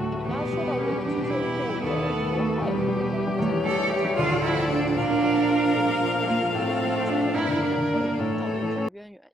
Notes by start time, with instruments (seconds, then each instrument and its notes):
Already playing: grand piano D2 A2 A3, viola F#4, violin A4
0.00 grand piano F#4
0.14 grand piano A3
0.25 grand piano E2, cello B3, viola G4, violin B4
0.39 grand piano B2
0.52 grand piano G3
0.65 grand piano B2
0.78 cello C#4, grand piano G4
0.92 grand piano G3
1.03 grand piano E2, cello D4
1.17 grand piano B2
1.30 grand piano G3, cello E4
1.43 grand piano B2
1.56 grand piano G4
1.69 grand piano G3
1.83 grand piano D#2, cello B3, viola A4
1.97 grand piano D#3
2.10 grand piano A3
2.23 grand piano D#3
2.35 cello A3, grand piano F#4
2.49 grand piano A3
2.61 grand piano E2, cello G3, viola G4
2.75 grand piano B2
2.88 grand piano G3
3.01 grand piano B2
3.13 grand piano E4
3.27 grand piano G3
3.39 grand piano E2, cello A3, violin C#5
3.53 grand piano E3
3.65 grand piano G3, cello A4
3.79 grand piano E3
3.90 grand piano E4, cello G4
4.05 grand piano G3
4.16 grand piano D2, cello F4, viola A4, violin D5
4.32 grand piano A2
4.43 grand piano F3, cello E4
4.58 grand piano A2
4.69 cello D4, grand piano F4
4.83 grand piano F3
4.96 grand piano A#2, cello D4, viola A#4, violin F5
5.10 grand piano A#3
5.22 grand piano F3
5.36 grand piano A#3
5.49 grand piano F4
5.62 grand piano F3
5.75 grand piano A#2
5.89 grand piano A#3
6.01 grand piano F3
6.14 grand piano A#3
6.28 cello A#3, grand piano F4
6.41 grand piano F3
6.54 grand piano A2, cello C4, viola A4
6.68 grand piano A3
6.81 grand piano F3
6.95 grand piano A3
7.08 cello D4, grand piano F4
7.21 grand piano F3
7.34 grand piano G2, cello E4, viola A#4, violin D5
7.48 grand piano D3
7.62 grand piano A#3, cello D4
7.77 grand piano D3
7.90 cello A#3, grand piano D4
8.05 grand piano A#3
8.18 grand piano A2, cello A3, viola A4, violin C#5
8.33 grand piano E3
8.48 grand piano A3
8.62 grand piano E3
8.76 grand piano C#4